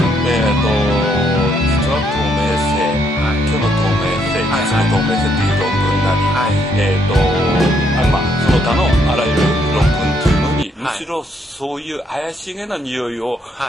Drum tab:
HH |----------------|----------------|----------------|----------------|
SD |----------------|----------------|----------------|----------------|
BD |----------------|----------------|----------------|----------------|

HH |x---x---x---x---|x---x---x---x---|
SD |----o-------o---|----oo------o---|
BD |o-------o---o---|o-------o---o---|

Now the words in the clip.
えーと、実は透明性、今日の透明性実の透明性という論文なり、えーとあのまあ、その他のあらゆる論文というのに、むしろそういう怪しげな匂いを